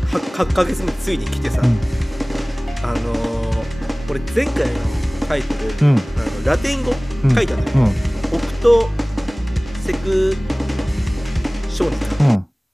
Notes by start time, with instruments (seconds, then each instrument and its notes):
Already playing: detuned saw bass G#1
0.03 kick
0.12 snare, ride
0.17 snare, ride
0.23 snare, ride
0.26 snare, ride
0.31 tine electric piano C#4 D#4 G4
0.41 detuned saw bass D#1
0.50 detuned saw bass D#1, kick, closed hi-hat, ride
0.60 snare
0.69 closed hi-hat, ride
0.79 snare
0.88 snare, closed hi-hat, ride
0.98 snare
1.06 tine electric piano C#4 D#4 G4, closed hi-hat, ride
1.25 detuned saw bass C#2, closed hi-hat, ride
1.44 detuned saw bass A#1, tine electric piano C#4 D#4 G4, open hi-hat, ride
1.54 synth pluck D#5, kick
1.63 synth pluck D#5, snare, closed hi-hat, ride
1.73 detuned saw bass D#1, snare, closed hi-hat
1.82 kick, closed hi-hat, open hi-hat
1.93 kick, snare
2.00 detuned saw bass D#1, kick, closed hi-hat, ride
2.11 snare
2.20 snare, closed hi-hat, ride
2.30 snare, ride
2.34 snare, ride
2.38 snare, closed hi-hat, ride
2.48 snare
2.57 tine electric piano C#4 D#4 G4, closed hi-hat, ride
2.68 synth pluck F5, snare
2.76 detuned saw bass G1, closed hi-hat, ride
2.95 snare, closed hi-hat, ride
3.05 snare, closed hi-hat
3.14 detuned saw bass D#1, snare, closed hi-hat, ride
3.24 snare, ride
3.33 detuned saw bass G1, snare, closed hi-hat
3.43 ride
3.52 detuned saw bass D#1, kick, closed hi-hat, ride
3.62 snare
3.71 closed hi-hat, ride
3.81 snare
3.89 snare, closed hi-hat, ride
3.99 snare
4.08 tine electric piano C#4 D#4 G4, closed hi-hat, ride
4.27 detuned saw bass C#2, closed hi-hat, ride
4.46 detuned saw bass A#1, tine electric piano C#4 D#4 G4, snare, open hi-hat, ride
4.56 snare, ride
4.65 snare, closed hi-hat, ride
4.75 detuned saw bass D#1, snare, closed hi-hat, ride
4.84 kick, closed hi-hat, open hi-hat
4.94 kick, snare
5.03 detuned saw bass D#1, kick, closed hi-hat, ride
5.13 snare
5.21 snare, closed hi-hat, ride
5.32 snare
5.40 snare, closed hi-hat, ride
5.50 snare, ride
5.59 tine electric piano C#4 D#4 G4, snare, closed hi-hat
5.69 snare, closed hi-hat, ride
5.78 closed hi-hat, ride
5.97 snare, closed hi-hat, ride
6.07 detuned saw bass D#1, snare, closed hi-hat
6.16 kick, open hi-hat
6.26 snare, ride
6.35 snare, closed hi-hat
6.45 kick, open hi-hat
6.53 detuned saw bass F1, kick, closed hi-hat, ride
6.64 snare
6.73 closed hi-hat, ride
6.83 snare
6.91 snare, closed hi-hat, ride
7.02 snare
7.10 tine electric piano G#3 D#4 G4, closed hi-hat, ride
7.29 detuned saw bass D#1, closed hi-hat, ride
7.48 detuned saw bass C2, tine electric piano G#3 D#4 G4, open hi-hat, ride
7.58 synth pluck D#5, kick
7.66 synth pluck D#5, snare, closed hi-hat, ride
7.77 detuned saw bass F1, synth pluck D#5, snare, closed hi-hat
7.85 kick, closed hi-hat, open hi-hat
7.96 kick, snare
8.04 detuned saw bass F1, kick, closed hi-hat, ride
8.15 snare
8.23 snare, closed hi-hat, ride
8.33 snare, ride
8.38 snare, ride
8.43 snare, closed hi-hat, ride
8.53 snare
8.61 tine electric piano G#3 D#4 G4, closed hi-hat, ride
8.72 snare
8.80 detuned saw bass G#1, closed hi-hat, ride
8.99 snare, closed hi-hat, ride
9.09 snare, closed hi-hat
9.17 detuned saw bass F1, snare, closed hi-hat, ride
9.28 snare, ride
9.36 detuned saw bass A#1, snare, closed hi-hat
9.47 ride
9.56 detuned saw bass F1, kick, closed hi-hat, ride
9.66 snare
9.75 closed hi-hat, ride
9.85 snare
9.93 snare, closed hi-hat, ride
10.03 snare
10.12 tine electric piano G#3 D#4 G4, closed hi-hat, ride
10.31 detuned saw bass D#1, closed hi-hat, ride
10.50 detuned saw bass C2, tine electric piano G#3 D#4 G4, snare, closed hi-hat, ride
10.60 snare, ride
10.69 snare, closed hi-hat, ride
10.79 detuned saw bass F1, snare, closed hi-hat, ride
10.87 kick, closed hi-hat, open hi-hat
10.98 kick, snare
11.07 detuned saw bass F1, kick, closed hi-hat, ride
11.17 snare
11.25 snare, closed hi-hat, ride
11.35 kick, snare, closed hi-hat
11.44 snare, closed hi-hat, ride
11.54 snare, closed hi-hat
11.63 tine electric piano G#3 D#4 G4, closed hi-hat, ride
11.82 detuned saw bass G#1, snare, closed hi-hat, ride
11.92 snare, ride
12.01 snare, closed hi-hat, ride
12.10 snare, closed hi-hat, ride
12.20 snare, closed hi-hat, ride
12.24 snare, ride
12.29 snare, closed hi-hat, ride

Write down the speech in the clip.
8, 8ヶ月目でついに来てさ、うん。あのー俺前回のタイトル、うん。あのラテン語？うん書いたのよ。うん。オクトセクショニか。うん。